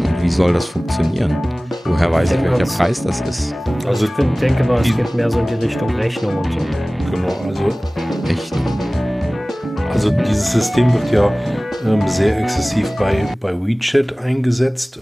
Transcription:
<<
  \new Staff \with { instrumentName = "Flute" } { \time 4/4 \key b \dorian \tempo 4 = 108 r1 | r1 | r1 | r1 |
\tuplet 3/2 { d''4 b'8 } a'8 b'8 \tuplet 3/2 { d''4 e''8 fis''8 e''8 d''8~ } | \tuplet 3/2 { d''4 b'8~ b'8 e''4 fis''4 e''8 e''4 fis''8 } | }
  \new Staff \with { instrumentName = "Clean electric guitar" } { \time 4/4 \key b \dorian <e' a' d''>16 r8 <e' a' d''>16 r8 <e' a' d''>16 r8 <e' a' d''>16 r8. <e' a' d''>16 r8 | <e' a' d''>16 r8 <e' a' d''>16 r8 <e' a' d''>16 r8 <e' a' d''>16 r8. <e' a' d''>16 r8 | <e' a' d''>16 r8 <e' a' d''>16 r8 <e' a' d''>16 r8 <e' a' d''>16 r8. <e' a' d''>16 r8 | <d' gis' cis''>16 r8 <d' gis' cis''>16 r8 <d' gis' cis''>16 r8 <d' gis' cis''>16 r4 <d' gis' cis''>16 <d' gis' cis''>16 |
<e' a' d''>16 r8 <e' a' d''>16 r8 <e' a' d''>16 r8 <e' a' d''>16 r8. <e' a' d''>16 r8 | <e' a' d''>16 r8 <e' a' d''>16 r8 <e' a' d''>16 r8 <e' a' d''>16 r8. <e' a' d''>16 r8 | }
  \new Staff \with { instrumentName = "Tine electric piano" } { \clef bass \time 4/4 \key b \dorian b,16 <a cis'>16 <d e a cis'>16 r8 <d e a cis'>16 r16 b,16 r16 <d e a cis'>16 r16 b,16 r16 <d e a cis'>16 b,16 <d e a cis'>16 | b,16 <a cis'>16 <d e a cis'>16 r8 <d e a cis'>16 r16 b,16 r8 <d e a cis'>16 r16 b,16 r16 <d e a cis'>16 <a cis'>16 | b,16 <a cis'>16 <d e a cis'>16 r8 <d e a cis'>16 r16 b,16 r16 <d e a cis'>16 r16 b,16 r16 <d e a cis'>16 b,16 <d e a cis'>16 | r16 <gis cis'>16 <d fis gis cis'>16 r8 <d fis gis cis'>16 r4 <d fis gis cis'>16 r8. <d fis gis cis'>16 <gis cis'>16 |
b,16 <a cis'>16 <d e a cis'>16 r8 <d e a cis'>16 r16 b,16 r16 <d e a cis'>16 r16 b,16 r16 <d e a cis'>16 b,16 <d e a cis'>16 | b,16 <a cis'>16 <d e a cis'>16 r8 <d e a cis'>16 r16 b,16 r8 <d e a cis'>16 r16 b,16 r16 <d e a cis'>16 <a cis'>16 | }
  \new Staff \with { instrumentName = "Picked electric bass" } { \clef bass \time 4/4 \key b \dorian b,,8. a,,16 r8 b,,16 r16 d,16 r16 b,16 r8. e,16 ais,,16 | b,,8. a,,16 r8 b,,16 r16 d,16 r16 b,16 r8. e,16 ais,,16 | b,,8. a,,16 r8 b,,16 r16 d,16 r16 b,16 r8. e,16 dis,16 | e,,8. e,,16 r8 fis,,16 r8 e,16 r16 e,16 r16 e,16 r16 ais,,16 |
b,,8 b,,16 r8. fis,,8 r16 b,16 r16 b,,16 r16 b,,16 a,,16 ais,,16 | b,,8 b,,16 r8. fis,,8 r16 b,16 r16 b,,16 r16 b,,16 a,,16 ais,,16 | }
  \new DrumStaff \with { instrumentName = "Drums" } \drummode { \time 4/4 <hh bd>16 hh16 <hh bd>16 hh16 sn16 hh16 <hh bd>16 <hh sn>16 hh16 hh16 <hh bd>16 hh16 sn16 hh16 <hh bd>16 hh16 | <hh bd>8 hh16 hh16 sn16 hh16 hh16 <hh sn>16 <hh bd>8 <hh bd>16 hh16 sn16 hh16 <hh bd>16 <hh sn>16 | <hh bd>16 hh16 <hh bd>16 hh16 sn16 hh16 <hh bd>16 <hh sn>16 hh8 <hh bd>16 hh16 sn16 hh16 <hh bd>16 <hh sn>16 | <hh bd>16 hh16 <hh bd>16 hh16 sn16 hh16 hh16 <hh sn>16 <bd sn>16 sn16 sn16 sn16 sn16 sn16 sn16 sn16 |
<hh bd>8 <hh bd>8 <hh sn>8 <hh bd>16 sn16 hh8 <hh bd>8 <hh sn>16 hh16 hho16 sn16 | <hh bd>8 hh8 <hh sn>8 hh16 sn16 <hh bd>8 <hh bd>8 <hh sn>16 hh16 <hho bd>16 sn16 | }
>>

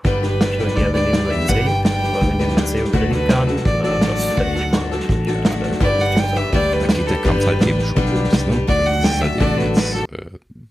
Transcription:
<<
  \new Staff \with { instrumentName = "Fiddle" } { \time 4/4 \key g \major \tempo 4 = 167 b'8 b'4. d''8 d''4 e''8 | fis''8 g''8 g''2 r4 | b'8 b'4 r8 d''8 d''4. | fis''4 r2. |
d''8 fis''8 g''8 e''8 d''8 b'8 b'8 a'8 | b'4. r2 r8 | d''8 fis''8 g''8 e''8 d''8 b'8 b'8 a'8 | }
  \new Staff \with { instrumentName = "Steel-string acoustic guitar" } { \time 4/4 \key g \major <g, d g d' g' b'>8 <g d' g' b'>8 <g d' g' b'>8 <g d' g' b'>4 <g d' g' b'>8 <g d' g' b'>4 | <g, d g d' g' b'>8 <g d' g' b'>8 <g d' g' b'>8 <g d' g' b'>4 <g d' g' b'>8 <g d' g' b'>4 | <d a d' fis' a'>8 <d' fis' a'>8 <a d' fis' a'>8 <d' fis' a'>4 <d' fis' a'>8 <a d' fis' a'>4 | <d a d' fis' a'>8 <d' fis' a'>8 <a d' fis' a'>8 <d' fis' a'>4 <d' fis' a'>8 <a d' fis' a'>4 |
<g, d g d' g' b'>4 <g d' g' b'>8 <g d' g' b'>8 <g, d g d' g' b'>4 <g d' g' b'>8 <g d' g' b'>8 | <g, d g d' g' b'>4 <g d' g' b'>8 <g d' g' b'>8 <g, d g d' g' b'>4 <g d' g' b'>8 <g d' g' b'>8 | <d a d' fis' a'>4 <a d' fis' a'>4 <d a d' fis' a'>4 <a d' fis' a'>8 <d' fis' a'>8 | }
  \new Staff \with { instrumentName = "Fingered electric bass" } { \clef bass \time 4/4 \key g \major g,,2 d,2 | g,,2 d,2 | d,2 a,,2 | d,2 a,,2 |
g,,2 d,2 | g,,4 a,,4 b,,4 c,4 | d,2 a,,2 | }
  \new DrumStaff \with { instrumentName = "Drums" } \drummode { \time 4/4 <bd sn>8 sn8 <hhp sn>8 sn16 sn16 <bd sn>8 sn8 <hhp sn>8 sn16 sn16 | <bd sn>8 sn8 <hhp sn>8 sn16 sn16 <bd sn>8 sn16 sn16 <hhp sn>8 sn16 sn16 | <bd sn>8 sn8 <hhp sn>8 sn16 sn16 <bd sn>8 sn8 <hhp sn>8 sn16 sn16 | <bd sn>8 sn8 <hhp sn>8 sn16 sn16 <bd sn>8 sn8 <hhp sn>8 sn16 sn16 |
<bd sn>8 sn8 <hhp sn>8 sn8 <bd sn>16 sn16 sn16 sn16 <hhp sn>8 sn8 | <bd sn>8 sn8 <hhp sn>8 sn8 <bd sn>16 sn16 sn16 sn16 <hhp sn>8 sn8 | <bd sn>8 sn8 <hhp sn>8 sn8 <bd sn>8 sn8 <hhp sn>8 sn8 | }
>>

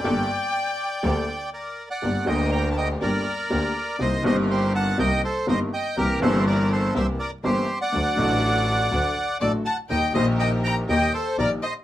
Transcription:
<<
  \new Staff \with { instrumentName = "Violin" } { \time 4/4 \key g \minor \tempo 4 = 122 g''2. r4 | r1 | r1 | r1 |
r2. d''8 a''8 | g''8 ees''8 g''8 bes''8 g''8 c''8 d''8 ees''8 | }
  \new Staff \with { instrumentName = "Bandoneon" } { \time 4/4 \key g \minor << { g''2. d''8. fis''16~ | fis''8 g''8 bes''16. a''32 g''8 d''2 | ees''8 ees''8 c''8 a''8 g''8 c''8 ees''8 g''8 | bes'8 c''8 d''8 c''8 e''8 d''8 c''8. fis''16~ |
fis''2. d''8 a''8 | g''8 ees''8 g''8 bes''8 g''8 c''8 d''8 ees''8 | } \\ { d''2. bes'8. d''16~ | d''8 ees''8 g''8 ees''8 bes'2 | c''8 c''8 g'8 fis''8 ees''8 a'8 c''8 ees''8 | g'8 a'8 bes'8 a'8 c''8 bes'8 g'8. d''16~ |
d''2. a'8 fis''8 | ees''8 c''8 ees''8 g''8 ees''8 a'8 bes'8 c''8 | } >> }
  \new Staff \with { instrumentName = "String section" } { \time 4/4 \key g \minor <bes g' a'>8 r4. <bes g' a'>8 r4. | <d' g' bes'>8 <d' g' bes'>4. <d' g' bes'>8 r8 <d' g' bes'>8 r8 | <c' ees' bes'>8 <c' ees' bes'>4. <c' ees' bes'>8 r8 <c' ees' bes'>8 r8 | <c' e' bes'>8 <c' e' bes'>4. <c' e' bes'>8 r8 <c' e' bes'>8 r8 |
<d' fis' a'>8 <d' fis' a'>4. <d' fis' a'>8 r8 <d' fis' a'>8 r8 | <ees' g' bes'>8 <ees' g' bes'>4. <ees' g' bes'>8 r8 <ees' g' bes'>8 r8 | }
  \new Staff \with { instrumentName = "Upright piano" } { \clef bass \time 4/4 \key g \minor <g,, g, g bes d' a'>8 r4. <d, d g bes d' a'>8 r4. | <g,, g, d g bes g'>8 <d, d g bes g'>4. <g,, g, d g bes g'>8 r8 <d, d g bes g'>8 r8 | <c, c ees bes c' g'>8 <g,, g, ees bes c' g'>4. <c, c ees bes c' g'>8 r8 <g,, g, ees bes c' g'>8 r8 | <c, c e bes c' g'>8 <g,, g, e bes c' g'>4. <c, c e bes c' g'>8 r8 <g,, g, e bes c' g'>8 r8 |
<d, d fis a fis'>8 <a,, a, d fis a fis'>4. <d, d fis a fis'>8 r8 <a,, a, d fis a fis'>8 r8 | <ees, ees g bes g'>8 <bes,, bes, ees g bes g'>4. <ees, ees g bes g'>8 r8 <bes,, bes, ees g bes g'>8 r8 | }
  \new Staff \with { instrumentName = "Double bass" } { \clef bass \time 4/4 \key g \minor g,,8 r4. d,8 r4. | g,,8 d,4. g,,8 r8 d,8 r8 | c,8 g,,4. c,8 r8 g,,8 r8 | c,8 g,,4. c,8 r8 g,,8 r8 |
d,8 a,,4. d,8 r8 a,,8 r8 | ees,8 bes,,4. ees,8 r8 bes,,8 r8 | }
>>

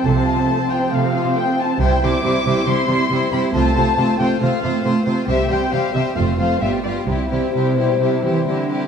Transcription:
<<
  \new Staff \with { instrumentName = "Violin section" } { \time 4/4 \key c \major \tempo 4 = 136 a''4. g''8 f''4 g''8 a''8 | g''8 d'''4. c'''4. b''8 | a''4. g''8 f''4 r4 | e''8 g''8 f''8 e''8 f''8 f''8 e''8 d''8 |
c''2. r4 | }
  \new Staff \with { instrumentName = "Violin section" } { \time 4/4 \key c \major << { c''1 | c''8 c''8 c''8 c''8 c''8 c''8 c''8 c''8 | c''8 c''8 c''8 c''8 c''8 c''8 c''8 c''8 | c''8 c''8 c''8 c''8 c''8 c''8 g'8 g'8 |
g'8 g'8 g'8 g'8 g'8 g'8 g'8 g'8 | } \\ { a16 c'16 f'16 c'16 a16 c'16 f'16 c'16 a16 c'16 f'16 c'16 a16 c'16 f'16 c'16 | e'8 e'8 e'8 e'8 e'8 e'8 e'8 e'8 | f'8 f'8 f'8 f'8 f'8 f'8 f'8 f'8 | g'8 g'8 g'8 g'8 f'8 f'8 f'8 f'8 |
e'8 e'8 e'8 e'8 e'8 e'8 e'8 e'8 | } >> }
  \new Staff \with { instrumentName = "Viola section" } { \time 4/4 \key c \major <f c'>1 | <g c'>8 <g c'>8 <g c'>8 <g c'>8 <g c'>8 <g c'>8 <g c'>8 <g c'>8 | <a c'>8 <a c'>8 <a c'>8 <a c'>8 <a c'>8 <a c'>8 <a c'>8 <a c'>8 | <g c'>8 <g c'>8 <g c'>8 <g c'>8 <a c'>8 <a c'>8 <g b>8 <g b>8 |
<g c'>8 <g c'>8 <g c'>8 <g c'>8 <g c'>8 <g c'>8 <g c'>8 <g c'>8 | }
  \new Staff \with { instrumentName = "Cello section" } { \clef bass \time 4/4 \key c \major c4 r4 c4 r4 | c8 c8 c8 c8 c8 c8 c8 c8 | c8 c8 c8 c8 c8 c8 c8 c8 | c8 c8 c8 c8 f,8 f,8 g,8 g,8 |
c8 c8 c8 b,8 c8 e8 d4 | }
  \new Staff \with { instrumentName = "Double bass section" } { \clef bass \time 4/4 \key c \major c,4 r2. | c,8 r2. r8 | c,8 r2. r8 | c,8 r4. f,,8 r8 g,,8 r8 |
c,8 r2. r8 | }
>>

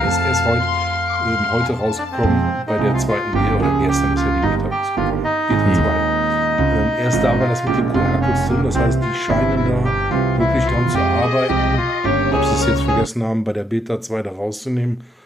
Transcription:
<<
  \new Staff \with { instrumentName = "Violin section" } { \time 4/4 \key f \major \tempo 4 = 110 a''4 c'''8.~ c'''32 d'''32 c'''8.~ c'''32 aes''32 a''4 | \key f \minor r1 | r1 | r1 |
r1 | ees''2 des''2 | }
  \new Staff \with { instrumentName = "Bandoneon" } { \time 4/4 \key f \major f''2. r8 d'16 c'16~ | \key f \minor c'8. ees'8 f'16 f'8 g'8 aes'8 g'8 f'8 | ees'8 g'8 f'8 ees'2~ ees'8~ | ees'4. f'8 g'8 f'8 des'8 bes8 |
c'8 f'8 e'8 e'8 g'8 f'8 e'8 f'8 | g'8 aes'8 g'8 f'8 g'8 aes'8 bes'8 aes'8 | }
  \new Staff \with { instrumentName = "Grand piano" } { \clef bass \time 4/4 \key f \major << { <f, f a c' a'>1 | \key f \minor <f, f aes c' aes'>8 r8 <c, c f aes c' aes'>8 r8 <g,, g, f bes des' g'>8 <des, des f bes des' g'>4. | <g,, g, ees g bes g'>8 r8 <g,, g, ees g bes g'>8 r8 <aes,, aes, ees aes c' aes'>8 <ees,, ees, ees aes c' aes'>4. | <des, des aes c' f'>8 r8 <aes,, aes, des aes c' f'>8 r8 <bes,, bes, des aes bes f'>8 <f,, f, des aes bes f'>4. |
<c, c e g c' g'>8 r8 <g,, g, e g c' g'>4. <c, c e g c' g'>4. | <f, f aes c' g'>8 r8 <c, c f aes c' g'>8 r8 <g,, g, des g bes g'>8 <des, des g bes g'>4. | } \\ { r1 | r1 | r1 | r1 |
r2. r8 r32 d,32 ees,32 e,32 | r2. r8 r32 e,32 f,32 r32 | } >> }
  \new Staff \with { instrumentName = "Upright bass" } { \clef bass \time 4/4 \key f \major f,2.~ f,8. r16 | \key f \minor f,16. r8 r32 c,16. r8 r32 g,,16. r32 des,4~ des,16. r32 | g,,16. r8 r32 g,,16. r8 r32 aes,,16. r32 ees,4~ ees,16. r32 | des,16. r8 r32 aes,,16. r8 r32 bes,,16. r32 f,,4~ f,,16. r32 |
c,16. r8 r32 g,,4~ g,,16. r32 c,4~ c,32 d,32 ees,32 e,32 | f,16. r8 r32 c,16. r8 r32 g,,16. r32 des,4~ des,32 e,,32 f,,32 r32 | }
>>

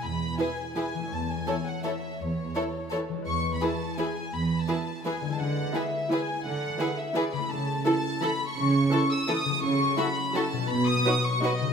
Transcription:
<<
  \new Staff \with { instrumentName = "Violin section" } { \time 3/4 \key e \major \tempo 4 = 168 b''4 gis''4 gis''4 | a''8 gis''4 fis''8 e''4 | cis''2 r4 | cis'''8. b''16 a''4 gis''4 |
b''8. a''4~ a''16 gis''8. a''16 | fis''4 e''4 gis''4 | fis''4. e''8 d''8 b''8 | a''4 a''4 b''8. cis'''16~ |
cis'''4. e'''8 dis'''4 | cis'''4 b''4 a''4 | b''8 dis'''4 cis'''8 dis''4 | }
  \new Staff \with { instrumentName = "Violin section" } { \time 3/4 \key e \major r4 <gis' b'>4 <gis' b'>4 | r4 <a' cis''>4 <a' cis''>4 | r4 <a' cis''>4 <a' cis''>4 | r4 <gis' b'>4 <gis' b'>4 |
r4 <gis' b'>4 <gis' b'>4 | r4 <gis' b'>4 <gis' b'>4 | r4 <gis' b'>4 <gis' b'>4 | r4 a'4 a'4 |
r4 a'4 a'4 | r4 <fis' a'>4 <fis' a'>4 | r4 <fis' b'>4 <fis' b'>4 | }
  \new Staff \with { instrumentName = "Harp" } { \time 3/4 \key e \major <e gis e' b'>2. | <e a e' cis''>2.~ | <e a e' cis''>2. | <e gis e' b'>2.~ |
<e gis e' b'>2. | <d gis e' b'>2.~ | <d gis e' b'>2. | <cis a e' a'>2.~ |
<cis a e' a'>2. | <cis fis e' a'>2. | <b, fis fis' b'>2. | }
  \new Staff \with { instrumentName = "Viola section" } { \time 3/4 \key e \major r4 <e e'>4 <e e'>4 | r4 <e e'>4 <e e'>4 | r4 <e e'>4 <e e'>4 | r4 <e e'>4 <e e'>4 |
r4 <e e'>4 <e e'>4 | r4 <e e'>4 <e e'>4 | r4 <e e'>4 <e e'>4 | r4 <e e'>4 <e e'>4 |
r4 <e e'>4 <e e'>4 | r4 <fis e'>4 <fis e'>4 | r4 <fis dis'>4 <fis dis'>4 | }
  \new Staff \with { instrumentName = "Cello section" } { \clef bass \time 3/4 \key e \major e,4 r2 | e,4 r2 | e,4 r2 | e,4 r2 |
e,4 r2 | d4 r2 | d4 r2 | cis4 r2 |
cis4 r2 | cis4 r2 | b,4 r2 | }
>>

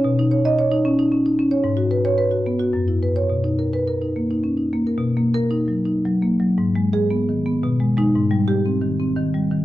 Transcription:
\new Staff \with { instrumentName = "Marimba" } { \time 3/4 \key b \major \tempo 4 = 113 << { r8. dis''16 r2 | r8. cis''16 r4. r16 cis''16 | r8. b'16 r2 | \tuplet 3/2 { r4 ais'8~ } ais'16 r4. r16 |
\tuplet 3/2 { r4 gis'8~ } gis'16 r8. \tuplet 3/2 { r4 dis'8 } | \tuplet 3/2 { r4 g'8~ } g'16 r4. r16 | } \\ { b,16 dis'16 cis''8 cis''16 dis'16 cis'16 dis'16 cis'16 dis'16 cis'16 cis''16 | gis,16 fis'16 b'8 b'16 fis'16 b16 fis'16 fis,16 e'16 b'8 | b,16 dis'16 ais'8 ais'16 dis'16 ais16 dis'16 cis'16 dis'16 ais16 ais'16 | \tuplet 3/2 { b,8 ais4 dis'8 fis8 dis'8 fis8 ais8 fis8 } |
\tuplet 3/2 { gis,8 gis4 b8 dis8 b8 b,8 gis8 gis8 } | \tuplet 3/2 { gis,8 g4 bis8 dis8 bis8 dis8 g8 dis8 } | } >> }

